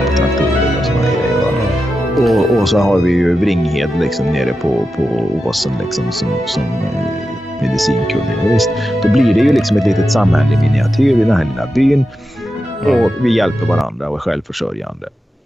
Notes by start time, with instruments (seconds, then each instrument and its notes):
Already playing: bassoon E3, clarinet F#4, oboe A#5
0.01 viola section B4
0.09 double bass section C#2, cello section C#3, french horn section F#3 E4, violin section E4 E6, viola section C#5, flute section C#5
0.29 violin section E6
0.36 flute section D#5, viola section D#5
0.44 double bass section C#2, cello section C#3, french horn section F#3 E4, flute section E5, viola section E5, violin section E6
0.56 viola section F#5, flute section F#5
0.66 violin section E6
0.74 flute section C#5, viola section C#5
0.83 double bass section B1, cello section B2, bassoon D#3, french horn section F#3 D#4, violin section F#4 D#6, oboe B5
1.02 viola section B4, flute section B4, violin section D#6
1.12 flute section A4, viola section A4
1.20 double bass section B1, cello section B2, french horn section F#3 D#4, violin section D#4 D#6, flute section B4, viola section B4
1.40 violin section D#6
1.49 flute section C5, viola section C5
1.57 double bass section C2, cello section C3, bassoon E3, french horn section G3 E4, violin section E4 E6, clarinet G4, flute section D5, viola section D5, oboe G5
1.68 flute section C5, viola section C5
1.78 violin section E6
1.87 flute section A4, viola section A4
1.96 double bass section B1, cello section B2, french horn section G3 E4, violin section B3 E6, flute section G4, viola section G4
2.20 violin section E6
2.37 double bass section B1, cello section B2, violin section E6
2.58 violin section E6
2.74 double bass section B1, cello section B2, bassoon D#3, french horn section F#3 D#4, clarinet F#4, oboe B5, violin section D#6
2.96 violin section D#6
3.15 double bass section E2, viola section B3, violin section E5 G5
3.34 cello section F#4
3.44 cello section E4
3.54 cello section F#4
3.82 cello section G4
3.91 cello section A4
4.01 cello section B4
4.19 cello section A4
4.28 viola section C4, cello section G4
4.57 cello section F#4
4.66 cello section E4
5.40 double bass section F#1, violin section E5 A5
5.60 cello section F#4
5.69 cello section E4
5.78 cello section F#4
6.07 cello section G4
6.16 cello section A4
6.26 cello section B4
6.43 cello section A4
6.52 double bass section G1, viola section B3, cello section G4, violin section B5
6.80 cello section F#4
6.89 cello section E4
7.63 double bass section A1, viola section C#4, cello section A4, violin section E5 A5
8.01 cello section F#4
8.29 cello section G#4
8.38 cello section A4
8.57 cello section B4
8.74 double bass section G#1, viola section B3, violin section E5
8.84 cello section B4
9.03 cello section C#5
9.11 cello section B4
9.20 cello section D#5
9.40 cello section C#5
9.48 cello section B4
9.57 cello section D#5
9.77 cello section E5
9.85 double bass section A1, viola section C#4, cello section A4, violin section E5 F#5
9.95 cello section G#4
10.04 cello section F#4
10.22 viola section C#4, cello section F#4, violin section E5 F#5
10.42 cello section E4
10.61 cello section D#4
10.90 cello section C#4
10.99 double bass section B1, viola section B3, cello section E4, violin section D#5 F#5
11.38 viola section B3, cello section D#4, violin section D#5 F#5
12.16 double bass section E2, viola section B3 E4
12.35 cello section G#2, viola section G#3 G#4, violin section G#4, oboe G#4
12.44 cello section B2, violin section B4, oboe B4
12.53 cello section F#3, viola section B3 E4, violin section F#5, oboe F#5
12.63 cello section E3, violin section E5, oboe E5
12.73 viola section G#3 G#4
12.82 cello section D#3, violin section D#5, oboe D#5
12.91 cello section C#3, viola section B3 E4, violin section C#5, oboe C#5
13.10 viola section G#3 G#4
13.19 cello section B2, violin section B4, oboe B4
13.28 double bass section A1, cello section C#3, viola section A3 F#4, violin section C#5, oboe C#5
13.49 viola section F#3 A4
13.67 viola section A3 F#4